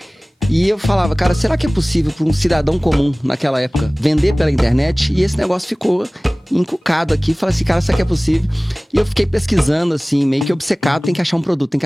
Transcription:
0.01 closed hi-hat
0.21 closed hi-hat
0.42 fingered electric bass G1, clean electric guitar G2, closed hi-hat
0.63 closed hi-hat
0.84 fingered electric bass A1, clean electric guitar A2, closed hi-hat
1.04 fingered electric bass G1, clean electric guitar G2, closed hi-hat
1.24 fingered electric bass A#1, clean electric guitar A#2, kick, cross-stick, closed hi-hat
1.47 closed hi-hat
1.67 fingered electric bass A1, clean electric guitar A2, closed hi-hat
1.88 closed hi-hat
2.09 closed hi-hat
2.29 fingered electric bass G1, clean electric guitar G2, closed hi-hat
2.49 fingered electric bass F1, clean electric guitar F2, closed hi-hat
2.71 closed hi-hat
2.92 kick, cross-stick, closed hi-hat
3.13 closed hi-hat
3.34 closed hi-hat
3.55 closed hi-hat
3.75 fingered electric bass D2, clean electric guitar D3, closed hi-hat
3.96 closed hi-hat
4.17 fingered electric bass C2, closed hi-hat
4.37 fingered electric bass D2, closed hi-hat
4.58 fingered electric bass C2, kick, cross-stick, closed hi-hat
4.80 closed hi-hat
5.00 fingered electric bass D2, closed hi-hat
5.21 closed hi-hat
5.43 closed hi-hat
5.63 closed hi-hat
5.83 closed hi-hat
6.05 closed hi-hat
6.24 kick, cross-stick, closed hi-hat
6.47 closed hi-hat
6.68 closed hi-hat
6.88 closed hi-hat
7.09 fingered electric bass G1, closed hi-hat
7.29 closed hi-hat
7.49 fingered electric bass A1, closed hi-hat
7.70 fingered electric bass G1, closed hi-hat
7.92 fingered electric bass A#1, kick, cross-stick, closed hi-hat
8.14 closed hi-hat
8.33 fingered electric bass A1, closed hi-hat
8.55 closed hi-hat
8.76 closed hi-hat
8.95 fingered electric bass G1, cross-stick, closed hi-hat
9.16 fingered electric bass F1, closed hi-hat
9.38 closed hi-hat
9.57 kick, cross-stick, closed hi-hat
9.80 closed hi-hat
10.00 closed hi-hat
10.21 closed hi-hat
10.41 clean electric guitar D3, closed hi-hat
10.62 closed hi-hat
10.83 clean electric guitar C3, closed hi-hat
11.04 clean electric guitar D3, closed hi-hat

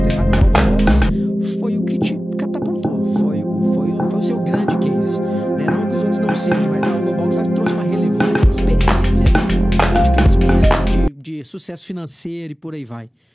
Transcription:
Already playing: synth keys D#3 G#3 C4 G#4, ambient pad G#3 C5 D#5 C6
0.00 synth keys F4
0.10 closed hi-hat
0.18 detuned saw bass F1
0.33 cross-stick, closed hi-hat
0.41 kick
0.52 detuned saw bass C2, synth keys D#3 G#3
0.56 synth keys C4 A#4, clap, closed hi-hat
0.64 detuned saw bass D#1
0.79 closed hi-hat
0.87 detuned saw bass C2, cross-stick
1.02 detuned saw bass D#1, cross-stick, closed hi-hat
1.06 synth keys F3 G#3
1.10 ambient pad G#3 F4 C5 G5, synth keys C4 G4
1.74 synth keys F3 G#3
1.80 synth keys C4 F4
2.02 cross-stick
2.62 cross-stick
2.84 cross-stick
2.89 synth keys F3 G#3
2.94 synth keys C4 G4
3.16 cross-stick
3.58 synth keys F3 G#3
3.63 synth keys C4 F4
4.00 cross-stick
4.54 cross-stick
4.68 cross-stick
4.73 synth keys F3 G#3
4.78 synth keys C4 G4
5.41 synth keys F3 G#3
5.47 synth keys C4 F4
5.68 cross-stick
6.29 cross-stick
6.52 synth keys F3, cross-stick
6.58 synth keys G#3 C4
6.64 synth keys G4
6.83 cross-stick
7.25 synth keys F3 G#3
7.30 synth keys C4 F4
7.66 cross-stick
7.85 synth keys F3 G#3
7.90 synth keys C4 G#4
8.20 cross-stick
8.35 synth keys F3, cross-stick
8.41 detuned saw bass F1, synth keys G#3 C4, ambient pad G#3 F4 C5 G5, kick
8.47 synth keys G4
8.58 closed hi-hat
8.81 closed hi-hat
8.89 clap
9.04 synth keys F3, closed hi-hat
9.10 detuned saw bass F1, synth keys G#3 C4
9.16 synth keys F4
9.26 kick, closed hi-hat
9.35 cross-stick
9.49 detuned saw bass F1, closed hi-hat
9.72 closed hi-hat
9.80 clap
9.95 marimba F5, cross-stick, closed hi-hat
10.03 detuned saw bass C2
10.18 synth keys F3, cross-stick, closed hi-hat
10.25 detuned saw bass F1, synth keys G#3 C4, kick
10.30 synth keys G4
10.41 closed hi-hat
10.49 cross-stick
10.63 marimba D#5, kick, closed hi-hat
10.72 clap
10.87 synth keys F3, closed hi-hat
10.93 detuned saw bass F1, synth keys G#3 C4
10.98 synth keys F4

